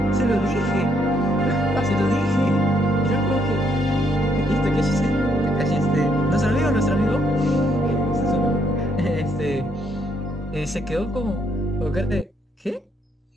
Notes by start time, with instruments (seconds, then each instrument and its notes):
Already playing: synth drone G1 G2, analog synth pad D3 A#3 C4, synth texture F4 F5
8.59 synth drone G1 G2, analog synth pad G3, synth texture F4 F5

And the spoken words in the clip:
se lo dije. Se lo dije. Y yo como que... Y Takashi, se- Takashi, este... Nuestro amigo, nuestro amigo, eh, lo censura, loco. Este... eh, se quedó como... como ¿Qué?